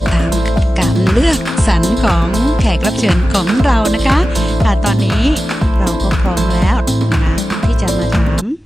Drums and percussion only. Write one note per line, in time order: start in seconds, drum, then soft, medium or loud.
0.06 kick loud
0.06 clap loud
0.06 tambourine soft
0.19 muted conga medium
0.19 high conga loud
0.32 open hi-hat medium
0.32 tambourine medium
0.32 low conga loud
0.46 tambourine medium
0.57 kick loud
0.57 tambourine soft
0.57 muted conga soft
0.81 open hi-hat loud
0.81 tambourine loud
0.81 muted conga medium
0.95 tambourine medium
0.95 high conga loud
0.95 low conga medium
1.08 kick loud
1.08 clap loud
1.08 tambourine soft
1.08 muted conga soft
1.08 low conga loud
1.20 high conga loud
1.33 open hi-hat medium
1.33 tambourine medium
1.46 clap medium
1.46 tambourine medium
1.46 muted conga medium
1.58 kick loud
1.58 tambourine soft
1.71 muted conga medium
1.83 open hi-hat loud
1.83 tambourine medium
1.83 high conga loud
1.97 tambourine medium
1.97 muted conga soft
2.08 kick loud
2.08 clap loud
2.08 tambourine soft
2.22 muted conga medium
2.22 high conga loud
2.33 open hi-hat medium
2.33 tambourine medium
2.33 low conga medium
2.47 tambourine medium
2.59 kick loud
2.59 tambourine soft
2.59 muted conga soft
2.59 high conga medium
2.84 open hi-hat medium
2.84 tambourine medium
2.84 muted conga medium
2.98 tambourine medium
2.98 high conga loud
3.09 kick loud
3.09 clap loud
3.09 tambourine soft
3.09 muted conga soft
3.23 high conga medium
3.34 open hi-hat medium
3.34 tambourine medium
3.48 clap medium
3.48 tambourine medium
3.48 muted conga soft
3.48 high conga medium
3.48 low conga loud
3.59 kick loud
3.59 tambourine soft
3.74 muted conga soft
3.85 open hi-hat medium
3.85 tambourine loud
3.85 high conga loud
3.99 tambourine medium
3.99 muted conga soft
4.10 kick loud
4.10 clap loud
4.23 muted conga soft
4.23 high conga loud
4.35 open hi-hat medium
4.35 tambourine loud
4.35 low conga medium
4.48 tambourine medium
4.60 kick loud
4.60 tambourine soft
4.60 muted conga soft
4.86 open hi-hat loud
4.86 tambourine medium
4.86 muted conga medium
4.99 tambourine medium
4.99 high conga loud
4.99 low conga medium
5.11 kick loud
5.11 clap loud
5.11 tambourine soft
5.11 muted conga soft
5.11 low conga loud
5.25 high conga medium
5.36 open hi-hat medium
5.36 tambourine loud
5.50 clap medium
5.50 tambourine medium
5.50 muted conga medium
5.61 kick loud
5.61 tambourine soft
5.76 muted conga soft
5.86 open hi-hat medium
5.86 tambourine medium
5.86 high conga loud
6.00 tambourine medium
6.00 muted conga soft
6.11 kick loud
6.11 clap loud
6.11 tambourine soft
6.26 muted conga medium
6.26 high conga loud
6.37 open hi-hat medium
6.37 tambourine medium
6.37 low conga loud
6.50 tambourine medium
6.62 kick loud
6.62 tambourine soft
6.62 muted conga soft
6.62 high conga medium
6.87 open hi-hat medium
6.87 tambourine loud
6.87 muted conga medium
7.01 tambourine medium
7.01 high conga loud
7.12 kick loud
7.12 clap loud
7.12 tambourine soft
7.26 high conga medium
7.38 open hi-hat medium
7.38 tambourine medium
7.50 clap medium
7.50 tambourine medium
7.50 muted conga medium
7.50 high conga medium
7.50 low conga loud
7.63 kick loud
7.63 tambourine soft
7.76 muted conga medium
7.88 open hi-hat medium
7.88 tambourine medium
7.88 high conga loud
8.00 tambourine medium
8.00 muted conga soft
8.13 kick loud
8.13 clap loud
8.13 tambourine soft
8.26 muted conga soft
8.26 high conga loud
8.38 open hi-hat medium
8.38 tambourine medium
8.38 low conga medium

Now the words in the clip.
ตามการเลือกสรรของแขกรับเชิญของเรานะคะค่ะตอนนี้เราก็พร้อมแล้วนะคะที่จะมาถาม